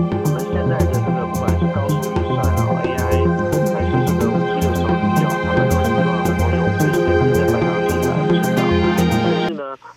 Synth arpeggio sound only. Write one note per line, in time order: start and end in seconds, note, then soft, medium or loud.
0.12 0.25 G#2 medium
0.25 0.35 D#3 loud
0.53 0.62 F2 medium
0.66 0.79 C3 loud
0.80 0.89 F2 medium
0.94 1.06 A#2 loud
1.07 1.13 F3 loud
1.34 1.44 F2 medium
1.48 1.61 F2 loud
1.62 1.71 F3 loud
1.75 1.88 G#2 medium
1.89 1.98 D#3 loud
2.16 2.26 F2 medium
2.30 2.43 C3 loud
2.44 2.53 F2 loud
2.57 2.70 A#2 medium
2.71 2.76 F3 medium
2.98 3.08 F2 medium
3.12 3.25 F2 loud
3.25 3.35 F3 loud
3.39 3.52 G#2 medium
3.53 3.62 D#3 medium
3.80 3.89 F2 medium
3.93 4.06 C3 loud
4.07 4.17 F2 medium
4.21 4.34 A#2 loud
4.35 4.40 F3 medium
4.62 4.71 F2 medium
4.75 4.88 F2 medium
4.89 4.98 F3 medium
5.03 5.16 G#2 medium
5.16 5.26 D#3 loud
5.44 5.53 F2 medium
5.57 5.70 C3 loud
5.71 5.80 F2 medium
5.84 5.97 A#2 loud
5.98 6.04 F3 loud
6.25 6.35 F2 medium
6.39 6.52 F2 loud
6.53 6.62 F3 loud
6.66 6.79 G#2 medium
6.80 6.89 D#3 loud
7.07 7.17 F2 medium
7.21 7.34 C3 medium
7.34 7.44 F2 medium
7.48 7.61 A#2 medium
7.62 7.67 F3 loud
7.89 8.02 F2 medium
8.03 8.12 C3 medium
8.16 8.29 D#3 medium
8.30 8.36 F3 medium
8.44 8.56 C3 medium
8.57 8.70 C3 loud
8.71 8.80 F2 medium
8.98 9.08 F2 loud
9.12 9.25 A#2 medium
9.25 9.31 F3 loud